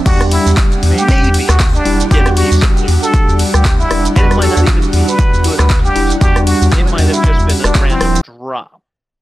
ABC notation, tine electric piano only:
X:1
M:4/4
L:1/16
Q:"Swing 16ths" 1/4=117
K:Em
V:1 name="Tine electric piano"
[G,DG]12 z2 [G,DE]2 | [G,DF]12 z2 [G,DE]2 | [G,DF]12 z2 [G,DE]2 | [G,DF]12 [G,DF] [=F,CE]3 |]